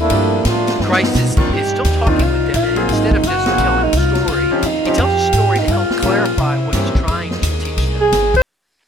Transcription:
0.00 trombone section A3 A#3 D4 E4
0.10 upright bass G2, grand piano F3 A3 A#3 D4 G4, kick, ride
0.45 upright bass A2, trombone section G3 A3 D4 F4, kick, snare, hi-hat pedal, ride
0.68 snare, ride
0.79 upright bass G2, trombone section F3 G3 B3 D#4, snare
0.92 snare
1.03 snare
1.15 upright bass B2, snare, hi-hat pedal
1.37 grand piano D#3 A#3 C4 D4 F4, muted upright bass stroke, kick, crash
1.48 upright bass G2, saxophone section F3 A#3 D4 D#4, kick
1.53 alto saxophone G4
1.84 upright bass D#2, kick, snare, hi-hat pedal, ride
2.06 grand piano D#3 A#3 C4 D4 F4, alto saxophone D#4, kick, ride
2.19 upright bass C2, alto saxophone F4, kick, ride
2.54 upright bass A#1, alto saxophone F4, kick, hi-hat pedal, ride
2.75 grand piano F#3 A#3 C4 F4 G#4, ride
2.89 upright bass G#1, saxophone section C3 F#3 D#4, alto saxophone D#4, kick, ride
3.11 kick
3.23 upright bass F#1, alto saxophone F#4, kick, hi-hat pedal, ride
3.46 grand piano F#3 A#3 C4 G#4 F5, snare, ride
3.58 upright bass A#1, kick, ride
3.83 alto saxophone D#4
3.93 upright bass C2, kick, hi-hat pedal, ride
3.98 alto saxophone F4
4.15 snare, ride
4.28 upright bass C#2, saxophone section D#3 G3 C4 F4, kick, ride
4.32 alto saxophone F4
4.51 grand piano F3 C4 C#4 D#4 G4
4.62 upright bass D#2, alto saxophone D#4, kick, hi-hat pedal, ride
4.85 grand piano F3 C4 C#4 D#4 G4, muted upright bass stroke, ride
4.98 upright bass F2, alto saxophone G4, kick, ride
5.33 upright bass G#2, kick, hi-hat pedal, ride
5.55 alto saxophone D#4, snare, ride
5.67 upright bass G2, saxophone section C#3 A#3 F4, kick, ride
5.71 alto saxophone F4
5.90 muted upright bass stroke, snare
6.02 upright bass A#2, grand piano F3 G3 A#3 C#4 G4, alto saxophone F4, kick, hi-hat pedal, ride
6.25 ride
6.38 upright bass C3, saxophone section A#3 C4 C#4 E4, alto saxophone E4, kick, ride
6.73 upright bass G2, grand piano E3 A#3 C4 C#4 G4, kick, snare, hi-hat pedal, ride
6.95 kick
7.08 upright bass F2, saxophone section D#3 G#3 A#3 G#4, kick, ride
7.31 snare
7.42 upright bass D#2, kick, hi-hat pedal, ride
7.65 ride
7.77 upright bass C2, kick, ride
8.01 alto saxophone G#4
8.12 upright bass G1, kick, snare, hi-hat pedal, ride
8.34 alto saxophone C5, kick, ride

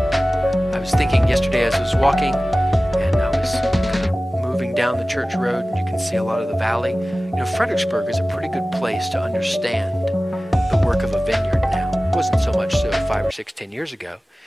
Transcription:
Already playing: 808-style bass F#1, synth pluck F#2 F#3, analog synth pad E3 C#4 F#4 A4, soft synth lead E5
0.13 synth pluck F#2, felt piano E5, soft synth lead F#5, clap, closed hi-hat
0.33 synth pluck F#2, closed hi-hat
0.43 felt piano C#5
0.53 synth pluck F#3, closed hi-hat
0.73 synth pluck F#3, closed hi-hat
0.93 808-style bass F#1, analog polysynth C#2 A2 E3, synth pluck F#2, analog synth pad E3 F#4 A4, felt piano F#5, kick, closed hi-hat
1.13 808-style bass C#2, synth pluck F#2, felt piano E5, kick, open hi-hat
1.23 808-style bass F#1, kick
1.33 synth pluck F#3, felt piano C#5, closed hi-hat
1.53 soft synth lead C#5, felt piano D5, closed hi-hat
1.73 synth pluck F#2, felt piano E5, soft synth lead F#5, clap, closed hi-hat
1.93 808-style bass F#1, synth pluck F#2, kick, closed hi-hat
2.03 felt piano G5, cross-stick
2.13 synth pluck F#3, soft synth lead E5, felt piano F#5, closed hi-hat
2.33 synth pluck F#3, soft synth lead D5, felt piano E5, closed hi-hat
2.53 synth pluck F#2, felt piano F#5, closed hi-hat
2.73 808-style bass F#1, synth pluck F#2, felt piano E5, kick, open hi-hat
2.93 synth pluck F#3, felt piano C#5, closed hi-hat
3.03 808-style bass F#2
3.13 808-style bass F#1, felt piano D5, soft synth lead E5, kick, closed hi-hat
3.33 synth pluck F#2, felt piano E5, soft synth lead F#5, snare, closed hi-hat
3.43 808-style bass E1, snare
3.53 synth pluck F#2, snare, closed hi-hat
3.58 808-style bass F#1
3.63 felt piano C#5, snare
3.73 808-style bass F#1, synth pluck F#3, soft synth lead E5, kick, snare, closed hi-hat
3.83 snare
3.93 synth pluck F#3, soft synth lead C#5, snare, closed hi-hat
4.03 808-style bass F#2, snare
4.13 synth pluck F#2, analog synth pad E3 C#4 F#4 A4, felt piano F#5
4.33 synth pluck F#2, felt piano E5
4.53 synth pluck F#3, felt piano C#5
4.73 felt piano D5
4.93 synth pluck F#2, felt piano E5
5.13 synth pluck F#2
5.23 felt piano G5
5.33 synth pluck F#3, felt piano F#5
5.53 synth pluck F#3, felt piano E5
5.73 synth pluck F#2, felt piano F#5
5.93 synth pluck F#2, felt piano E5
6.13 synth pluck F#3, felt piano C#5
6.33 felt piano D5
6.53 synth pluck F#2, felt piano E5
6.73 synth pluck F#2
6.83 felt piano C#5
6.93 synth pluck F#3
7.13 synth pluck F#3
7.33 synth pluck F#2, felt piano F#5
7.53 synth pluck F#2, felt piano E5
7.73 synth pluck F#3, felt piano C#5
7.93 felt piano D5
8.13 synth pluck F#2, felt piano E5
8.33 synth pluck F#2
8.43 felt piano G5
8.53 synth pluck F#3, felt piano F#5
8.73 synth pluck F#3, felt piano E5
8.93 synth pluck F#2, felt piano F#5
9.13 synth pluck F#2, felt piano E5
9.33 synth pluck F#3, felt piano C#5
9.53 felt piano D5
9.73 synth pluck F#2, felt piano E5
9.93 synth pluck F#2
10.03 felt piano C#5
10.14 synth pluck F#3
10.33 synth pluck F#3
10.53 808-style bass F#1, synth pluck F#2, analog synth pad E3 C#4 F#4 A4, felt piano F#5, kick, closed hi-hat, crash
10.73 808-style bass F#2, synth pluck F#2, felt piano E5, kick, open hi-hat
10.83 808-style bass F#1, kick
10.93 synth pluck F#3, felt piano C#5, closed hi-hat
11.13 felt piano D5, closed hi-hat
11.33 synth pluck F#2, felt piano E5, clap, closed hi-hat
11.53 808-style bass F#1, synth pluck F#2, kick, closed hi-hat
11.63 felt piano G5, cross-stick
11.73 synth pluck F#3, felt piano F#5, closed hi-hat
11.93 synth pluck F#3, felt piano E5, closed hi-hat
12.03 808-style bass F#2
12.13 synth pluck F#2, felt piano F#5, closed hi-hat
12.33 808-style bass C#2, synth pluck F#2, felt piano E5, kick, cross-stick, open hi-hat
12.53 synth pluck F#3, felt piano C#5, closed hi-hat
12.73 808-style bass F#1, felt piano D5, kick, closed hi-hat
12.93 synth pluck F#2, felt piano E5, clap, closed hi-hat
13.13 synth pluck F#2, closed hi-hat
13.23 felt piano C#5

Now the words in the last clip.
I was thinking yesterday as I was walking, and I was kind of moving down the church road and you can see a lot of the valley. You know, Fredericksburg is a pretty good place to understand the work of a vineyard now. It wasn't so much so five or six, ten years ago.